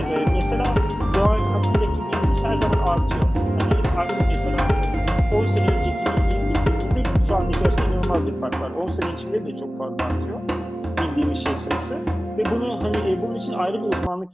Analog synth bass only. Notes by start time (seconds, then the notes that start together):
0.27 G1
0.65 G1
1.01 G1
1.38 G2
1.88 D2
2.24 G1
2.61 G1
2.97 G1
3.35 G2
3.84 D2
4.20 G1
4.58 G1
4.94 G1
5.32 G2
5.81 D2
6.17 G1
6.55 G1
6.91 G1
7.29 D1
7.78 G1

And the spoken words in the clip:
e, mesela doğa hakkındaki bilgimiz her zaman artıyor. Hani mesela e, 10 sene önceki bilgi birikimimizle şu andaki arasında inanılmaz bir fark var. 10 sene içinde de çok fazla artıyor bildiğimiz şey sayısı. Ve bunu hani e, bunun için ayrı bir uzmanlık